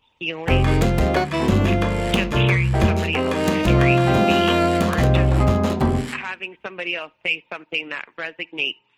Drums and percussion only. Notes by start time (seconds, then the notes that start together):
0.48 high bongo, high conga, long guiro
0.64 high bongo, high conga, high timbale
0.81 high bongo, high conga, high timbale, low timbale, short guiro
0.98 high conga, short guiro
1.14 high bongo, high timbale, long guiro
1.31 high conga, high timbale
1.48 high bongo, low bongo, high conga, low timbale, short guiro
1.64 high bongo, high conga, high timbale, short guiro
1.81 high bongo, high conga, high timbale, long guiro
1.99 high bongo
2.14 high bongo, high conga, high timbale, low timbale, short guiro
2.31 high bongo, high timbale, short guiro
2.47 high bongo, high conga, high timbale, long guiro
2.65 high conga
2.80 high bongo, low bongo, high conga, high timbale, low timbale, short guiro
2.96 high bongo, short guiro
3.13 high bongo, high conga, long guiro
3.31 high bongo, high conga, high timbale
3.46 high bongo, high conga, high timbale, low timbale, short guiro
3.63 high bongo, high conga, short guiro
3.80 high bongo, high conga, high timbale, long guiro
3.98 high conga, high timbale
4.14 high bongo, low bongo, high conga, low timbale, short guiro
4.30 high bongo, high conga, high timbale, short guiro
4.47 high bongo, high conga, high timbale, long guiro
4.63 high bongo, high conga
4.81 high bongo, high conga, high timbale, low timbale, short guiro
4.93 high bongo
4.97 high conga, high timbale, short guiro
5.04 high bongo
5.13 low bongo, high conga, high timbale, long guiro
5.30 high conga, high timbale
5.37 low bongo
5.47 low bongo, high conga, low timbale, short guiro
5.64 low timbale, short guiro
5.70 low bongo
5.80 low bongo, low conga, low timbale, long guiro